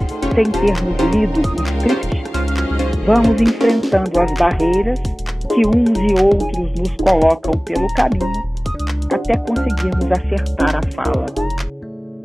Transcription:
Already playing: analog synth pad D#4 G#4 G5 C6, string section F4 C5
0.09 open hi-hat
0.22 sub bass F1, synth stab C#4 F4 G4 C#5, closed hi-hat
0.31 analog synth pad C#4 F4, string section D#4, kick
0.45 cross-stick, closed hi-hat
0.54 sub bass D#1, synth stab C#4 F4 G4 C5, flute A#5, open hi-hat
0.63 string section A#4
0.68 closed hi-hat
0.76 clap
0.90 sub bass D#1
0.99 synth stab C#4 F4 G4 C5, flute A#5, open hi-hat
1.09 string section F5, kick, closed hi-hat
1.15 string section G5
1.22 sub bass D#1
1.35 closed hi-hat
1.44 flute D#6, kick, open hi-hat
1.58 sub bass C#2, flute D#6, closed hi-hat
1.67 clap
1.80 closed hi-hat
1.89 synth stab C#4 F4 G4 C5, open hi-hat
2.03 sub bass D#1, closed hi-hat
2.12 string section C#4, analog synth pad D#4 G#4 C5, kick
2.25 cross-stick, closed hi-hat
2.34 sub bass C#2, synth stab C#4 F4 C5, flute F6, cross-stick, open hi-hat
2.42 string section D#5
2.48 string section G#4, flute F6, closed hi-hat
2.57 flute F6, clap
2.70 sub bass C#2, flute F6
2.79 synth stab C#4 F4 C5, open hi-hat
2.93 kick, closed hi-hat
3.02 sub bass G#1
3.16 closed hi-hat
3.24 synth stab C#4 F4 C5, kick, open hi-hat
3.38 sub bass G#1, closed hi-hat
3.47 snare, clap
3.61 synth stab C#4 F4 A#4, snare, closed hi-hat
3.69 snare, open hi-hat
3.83 snare, closed hi-hat
3.92 kick
4.06 cross-stick, closed hi-hat
4.14 sub bass F1, synth stab D#4 F4 G#4, flute A#5, open hi-hat
4.28 closed hi-hat
4.37 clap
4.51 sub bass F1, kick
4.60 synth stab D#4 F4 G#4, flute A#5, open hi-hat
4.73 closed hi-hat
4.82 sub bass F1
4.96 closed hi-hat
5.05 kick, open hi-hat
5.19 sub bass D#1, closed hi-hat
5.27 clap
5.41 closed hi-hat
5.50 synth stab D#4 F4 G#4, flute C6, open hi-hat
5.64 sub bass F1, flute C6, closed hi-hat
5.73 kick
5.86 cross-stick, closed hi-hat
5.95 sub bass F1, synth stab D#4 F4 G#4, flute A#5, cross-stick, open hi-hat
6.09 closed hi-hat
6.18 clap
6.32 sub bass F1, kick
6.40 synth stab D#4 F4 G#4, flute G#5, open hi-hat
6.54 flute G#5, closed hi-hat
6.63 sub bass F1
6.76 closed hi-hat
6.85 open hi-hat
6.99 sub bass D#1, synth stab D#4 F4 G#4, closed hi-hat
7.08 clap
7.22 kick, closed hi-hat
7.30 open hi-hat
7.44 sub bass F1, synth stab C#4 F4 G4 C#5, closed hi-hat
7.53 kick
7.67 cross-stick, closed hi-hat
7.75 sub bass D#1, synth stab C#4 F4 G4 C5, flute A#5, open hi-hat
7.89 closed hi-hat
7.98 clap
8.12 sub bass D#1, kick
8.21 synth stab C#4 F4 G4 C5, flute A#5, open hi-hat
8.34 closed hi-hat
8.43 sub bass D#1
8.57 closed hi-hat
8.66 flute D#6, kick, open hi-hat
8.79 sub bass C#2, flute D#6, closed hi-hat
8.88 clap
9.02 closed hi-hat
9.11 synth stab C#4 F4 G4 C5, open hi-hat
9.25 sub bass D#1, closed hi-hat
9.34 kick
9.47 cross-stick, closed hi-hat
9.56 sub bass C#2, synth stab C#4 F4 C5, flute F6, cross-stick, open hi-hat
9.70 flute F6, closed hi-hat
9.79 flute F6, clap
9.92 sub bass C#2, flute F6, kick
10.01 synth stab C#4 F4 C5, open hi-hat
10.15 closed hi-hat
10.24 sub bass C#2
10.37 closed hi-hat
10.46 open hi-hat
10.60 sub bass G#1, synth stab C#4 F4 C5, closed hi-hat
10.69 clap
10.83 kick, closed hi-hat
10.91 open hi-hat
11.05 sub bass C#2, synth stab D#4 F4 A#4, closed hi-hat
11.14 kick
11.28 cross-stick, closed hi-hat
11.36 sub bass F1, synth stab D#4 F4 G#4, flute A#5, open hi-hat
11.50 closed hi-hat
11.59 clap

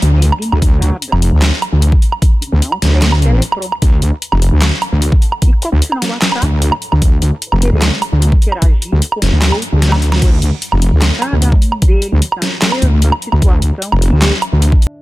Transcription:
0.02 wobble bass D2, closed hi-hat
0.22 closed hi-hat
0.32 low woodblock
0.42 closed hi-hat
0.52 wobble bass D2, low woodblock
0.62 wobble bass D2, kick, closed hi-hat
0.82 wobble bass D2, closed hi-hat
1.02 closed hi-hat
1.12 wobble bass F1, low woodblock
1.22 open hi-hat
1.32 wobble bass D2
1.42 snare, clap, closed hi-hat
1.62 closed hi-hat, low woodblock
1.72 wobble bass D2
1.82 closed hi-hat
1.92 kick
2.02 closed hi-hat
2.12 low woodblock
2.22 kick, closed hi-hat
2.42 closed hi-hat
2.52 wobble bass D2
2.62 closed hi-hat
2.72 low woodblock
2.82 wobble bass D2, snare, open hi-hat
3.02 snare, clap, closed hi-hat
3.12 low woodblock
3.22 closed hi-hat
3.42 closed hi-hat
3.52 low woodblock
3.62 closed hi-hat
3.72 low woodblock
3.82 wobble bass D2, kick, closed hi-hat
4.02 wobble bass D2, closed hi-hat
4.22 closed hi-hat
4.32 wobble bass F1, low woodblock
4.42 open hi-hat
4.52 wobble bass D2
4.62 snare, clap, closed hi-hat
4.82 closed hi-hat, low woodblock
4.92 wobble bass D2
5.02 closed hi-hat
5.12 kick
5.22 closed hi-hat
5.32 low woodblock
5.42 kick, closed hi-hat
5.62 closed hi-hat
5.72 wobble bass D2
5.82 closed hi-hat
5.92 low woodblock
6.02 snare, open hi-hat
6.22 snare, clap, closed hi-hat
6.32 low woodblock
6.42 wobble bass D2, closed hi-hat
6.62 closed hi-hat
6.72 low woodblock
6.82 closed hi-hat
6.92 wobble bass D2, low woodblock
7.02 wobble bass D2, kick, closed hi-hat
7.22 wobble bass D2, closed hi-hat
7.42 closed hi-hat
7.52 wobble bass F1, low woodblock
7.62 open hi-hat
7.72 wobble bass D2
7.82 snare, clap, closed hi-hat
8.02 closed hi-hat, low woodblock
8.12 wobble bass D2
8.22 closed hi-hat
8.32 kick
8.42 closed hi-hat
8.52 low woodblock
8.62 kick, closed hi-hat
8.82 closed hi-hat
8.92 wobble bass D2
9.02 closed hi-hat
9.12 low woodblock
9.22 wobble bass F1, snare, open hi-hat
9.32 wobble bass D2
9.42 snare, clap, closed hi-hat
9.52 low woodblock
9.62 closed hi-hat
9.72 wobble bass D2
9.82 snare, closed hi-hat
9.92 snare, low woodblock
10.02 closed hi-hat
10.12 snare, low woodblock
10.22 wobble bass D2, kick, closed hi-hat, crash
10.42 wobble bass D2, closed hi-hat
10.62 closed hi-hat
10.72 wobble bass F1, low woodblock
10.82 open hi-hat
10.92 wobble bass D2
11.02 snare, clap, closed hi-hat
11.22 closed hi-hat, low woodblock
11.32 wobble bass D2
11.42 closed hi-hat
11.52 kick
11.62 closed hi-hat
11.72 low woodblock
11.82 kick, closed hi-hat
12.02 closed hi-hat
12.12 wobble bass D2
12.22 closed hi-hat
12.32 low woodblock
12.42 snare, open hi-hat
12.62 snare, clap, closed hi-hat
12.72 low woodblock
12.82 wobble bass D2, closed hi-hat
13.02 closed hi-hat
13.12 low woodblock
13.22 closed hi-hat
13.32 wobble bass D2, low woodblock
13.42 wobble bass D2, kick, closed hi-hat
13.62 wobble bass D2, closed hi-hat
13.82 closed hi-hat
13.92 wobble bass F1, low woodblock
14.02 open hi-hat
14.12 wobble bass D2
14.22 snare, clap, closed hi-hat
14.42 closed hi-hat, low woodblock
14.52 wobble bass D2
14.62 closed hi-hat
14.72 kick
14.82 closed hi-hat

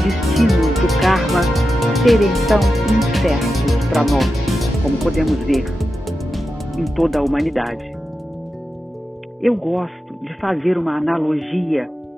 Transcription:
Already playing: analog synth pad D#3 A#3 C#4 F#4, analog polysynth C#4 D#4 F#4 A#4 C5, alto saxophone F#5, digital synth lead F#6
0.09 analog synth bass D#2, overdriven electric guitar F#4, closed hi-hat, tambourine
0.23 analog synth bass C#2, overdriven electric guitar A#4, open hi-hat
0.36 analog synth bass D#2, overdriven electric guitar D#4, closed hi-hat, tambourine
0.49 analog synth bass A#1, analog synth pad C#3 C5, overdriven electric guitar A#3, analog polysynth C4 C#4 F4 A#4 C5, alto saxophone A4, digital synth lead A5, kick, closed hi-hat, tambourine
0.63 analog synth bass A#1, closed hi-hat, tambourine
0.75 analog synth bass A#1, overdriven electric guitar F4, alto saxophone A#4, digital synth lead A#5, closed hi-hat
0.89 analog synth bass A#1, overdriven electric guitar A#3, closed hi-hat, tambourine
1.02 analog synth bass A#2, overdriven electric guitar F4, alto saxophone C5, digital synth lead C6, kick, snare, clap, closed hi-hat, tambourine
1.16 analog synth bass A#1, overdriven electric guitar C#4, closed hi-hat, tambourine
1.29 analog synth bass A#1, overdriven electric guitar F4, alto saxophone A#4, digital synth lead A#5, open hi-hat
1.42 analog synth bass A#1, overdriven electric guitar A#3, closed hi-hat, tambourine
1.55 analog synth bass A#2, overdriven electric guitar A#3, kick, closed hi-hat, tambourine
1.69 analog synth bass A#1, closed hi-hat, tambourine
1.82 analog synth bass A#2, overdriven electric guitar F4, closed hi-hat
1.95 analog synth bass A#1, overdriven electric guitar A#3, closed hi-hat, tambourine
2.09 analog synth bass A#1, overdriven electric guitar F4, kick, snare, clap, closed hi-hat, tambourine
2.22 analog synth bass A#1, overdriven electric guitar C#4, closed hi-hat, tambourine
2.35 analog synth bass F1, analog polysynth C4 C#4 F4 A#4 C5, overdriven electric guitar F4, open hi-hat
2.48 analog synth bass A#1, overdriven electric guitar A#3, closed hi-hat, tambourine
2.62 analog synth bass A#1, overdriven electric guitar A#3, analog polysynth C#4 F4 A#4 C5 C#5, kick, closed hi-hat, tambourine
2.75 analog synth bass A#1, closed hi-hat, tambourine
2.88 analog synth bass A#1, overdriven electric guitar F4, closed hi-hat
3.02 analog synth bass A#1, overdriven electric guitar A#3, closed hi-hat, tambourine
3.15 analog synth bass A#2, overdriven electric guitar F4, kick, snare, clap, closed hi-hat, tambourine
3.28 analog synth bass A#1, overdriven electric guitar C#4, closed hi-hat, tambourine
3.41 analog synth bass A#1, overdriven electric guitar F4, open hi-hat
3.55 analog synth bass A#1, overdriven electric guitar A#3, closed hi-hat, tambourine
3.68 analog synth bass A#2, overdriven electric guitar A#3, kick, closed hi-hat, tambourine
3.81 analog synth bass A#1, closed hi-hat, tambourine
3.95 analog synth bass A#2, analog polysynth C4 C#4 F4 A#4 C5, overdriven electric guitar F4, closed hi-hat
4.08 analog synth bass A#1, overdriven electric guitar A#3, closed hi-hat, tambourine
4.21 analog synth bass A#1, overdriven electric guitar F4, kick, snare, clap, closed hi-hat, tambourine
4.34 analog synth bass A#1, overdriven electric guitar C#4, closed hi-hat, tambourine
4.48 analog synth bass A#1, overdriven electric guitar F4, snare, open hi-hat
4.61 analog synth bass A#1, overdriven electric guitar A#3, closed hi-hat, tambourine
4.74 analog synth bass F1, synth arpeggio sound A3, analog polysynth A3 C4 D#4 F4 A4, kick, closed hi-hat
4.88 analog synth bass F1, closed hi-hat
5.01 analog synth bass F1, synth arpeggio sound D#4, closed hi-hat
5.14 analog synth bass F1, closed hi-hat
5.27 analog synth bass F2, synth arpeggio sound A3, kick, snare, closed hi-hat
5.41 analog synth bass F1, closed hi-hat
5.54 analog synth bass F1, synth arpeggio sound F4, closed hi-hat
5.67 analog synth bass F1, closed hi-hat
5.80 analog synth bass F2, synth arpeggio sound A3, kick, closed hi-hat
5.94 analog synth bass F1, closed hi-hat
6.07 analog synth bass F2, synth arpeggio sound A4, closed hi-hat
6.20 analog synth bass F1, closed hi-hat
6.34 analog synth bass F1, synth arpeggio sound A3, kick, snare, closed hi-hat
6.47 analog synth bass F1, closed hi-hat
6.60 analog synth bass D#1, analog polysynth A3 C4 D#4 F4 A4, synth arpeggio sound D#4, closed hi-hat
6.73 analog synth bass F1, closed hi-hat
6.87 analog synth bass F1, synth arpeggio sound A3, kick, closed hi-hat
7.00 analog synth bass F1, closed hi-hat
7.13 analog synth bass F1, synth arpeggio sound F4, closed hi-hat
7.26 analog synth bass F1, closed hi-hat
7.40 analog synth bass F2, synth arpeggio sound A3, kick, snare, closed hi-hat
7.53 analog synth bass F1, closed hi-hat
7.66 analog synth bass F1, synth arpeggio sound A4, closed hi-hat
7.80 analog synth bass F1, closed hi-hat
7.93 analog synth bass F2, synth arpeggio sound A3, kick, closed hi-hat
8.06 analog synth bass F1, closed hi-hat
8.19 analog synth bass F2, synth arpeggio sound D#4, closed hi-hat
8.33 analog synth bass F1, closed hi-hat
8.46 analog synth bass F1, synth arpeggio sound A3, kick, snare, closed hi-hat
8.59 analog synth bass F1, closed hi-hat
8.73 analog synth bass D#1, synth arpeggio sound F4, closed hi-hat
8.86 analog synth bass F1, closed hi-hat

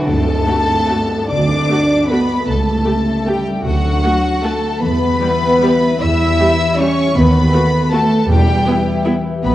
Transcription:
Already playing: harp D4 F#4 A4 D5
0.07 double bass section D2, harp D3, cello section A3, violin section A4 A5, tam-tam
0.17 harp F#3
0.27 harp D4
0.37 harp A4
0.46 viola section A3 F#4, harp F#4
0.58 harp D5
0.79 harp F#5
0.88 viola section A3 F#4
1.00 harp D5
1.11 harp F#4
1.21 harp A4
1.30 double bass section D2, harp D3, cello section D4, violin section D5 D6
1.41 harp F#3
1.50 harp D4
1.60 harp A4
1.69 viola section A3 F#4, harp F#4
1.91 harp A5
2.01 harp F#5
2.10 viola section A3 F#4, cello section B3, violin section B4 B5, harp A5
2.21 harp D5
2.31 harp F#4
2.39 harp A4
2.48 double bass section C#2, harp C#3, cello section A3, violin section A4 A5
2.58 harp C#4
2.67 harp G3
2.77 harp E4
2.85 viola section A3 G4, harp A4
2.97 harp G4
3.07 harp E5
3.17 harp A5
3.26 cello section G3, viola section A3 G4, violin section G4 G5, harp E5
3.37 harp G4
3.47 harp A4
3.57 harp E4
3.64 double bass section D2, harp D3, cello section F#3, violin section F#4 F#5
3.76 harp D4
3.85 harp F#3
3.94 harp F#4
4.03 viola section A3 F#4, harp A4
4.14 harp F#4
4.24 harp F#5
4.34 harp A5
4.42 viola section A3 F#4, cello section A3, violin section A4 A5, harp F#5
4.53 harp F#4
4.62 harp A4
4.72 harp F#4
4.81 double bass section E2, harp E3, cello section B3, violin section B4 B5
4.90 harp G3
5.01 harp E4
5.10 harp G4
5.20 viola section G3 G4, harp E4
5.30 harp E5
5.41 harp G5
5.50 harp E5
5.60 viola section G3 G4, harp G5
5.71 harp E5
5.81 harp G4
5.91 harp E4
6.01 double bass section E2, harp E3, cello section E4, violin section E5 E6
6.11 harp G3
6.20 harp E4
6.29 harp G4
6.39 viola section G3 G4
6.49 harp E5
6.59 harp G5
6.69 harp E5
6.79 viola section G3 G4, cello section C#4, violin section C#5 C#6, harp G5
6.88 harp E5
6.97 harp G4
7.07 harp E4
7.15 double bass section D#2, harp D#3, cello section B3, violin section B4 B5
7.25 harp A3
7.34 harp B3
7.43 harp F#4
7.53 viola section A3 F#4, harp A4
7.63 harp B4
7.72 harp F#5
7.82 harp A5
7.92 viola section A3 F#4, cello section A3, violin section A4 A5, harp F#5
8.02 harp B4
8.11 harp A4
8.21 harp F#4
8.29 double bass section E2, timpani E2, harp E3, cello section G3, violin section G4 G5
8.39 harp B3
8.47 harp E4
8.57 harp G4
8.66 viola section B3 E4, harp B4
8.77 harp E5
8.86 harp G5
8.97 harp B5
9.06 viola section B3 E4, harp G5
9.15 harp E5
9.25 harp B4
9.34 harp G4
9.43 double bass section B1, harp B2, cello section B3, violin section B4 B5

